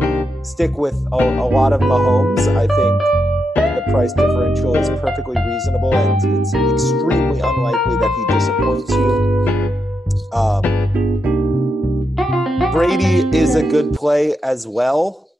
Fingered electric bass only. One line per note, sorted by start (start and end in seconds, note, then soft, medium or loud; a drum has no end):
0.00 0.52 C2 medium
0.61 0.75 C2 medium
0.77 muted fingered electric bass stroke soft
0.92 1.18 C2 medium
1.20 1.47 A#1 medium
1.50 1.78 G1 medium
1.79 2.05 G1 medium
2.09 2.23 G2 medium
2.38 2.78 G1 medium
2.83 2.96 G2 loud
3.13 3.39 F1 medium
3.57 3.70 D2 medium
3.86 4.00 G1 medium
4.15 4.42 F1 loud
4.45 5.24 F1 medium
5.34 5.47 F1 medium
5.64 5.90 F1 medium
5.93 6.55 G2 medium
6.53 6.79 C2 medium
6.82 6.95 C3 medium
7.12 7.51 C2 medium
7.57 7.69 C3 medium
7.85 8.11 A#1 medium
8.29 8.42 G2 medium
8.59 8.72 A#1 medium
8.88 9.14 G1 loud
9.18 9.96 G1 medium
10.06 10.19 G1 medium
10.21 muted fingered electric bass stroke soft
10.36 10.62 G1 medium
10.65 11.17 G1 medium
11.24 11.50 C2 medium
11.53 11.67 C3 medium
11.83 12.23 C2 loud
12.28 12.41 C3 medium
12.58 12.84 A#1 medium
13.02 13.15 G2 medium
13.32 13.58 A#1 medium
13.91 13.96 C2 medium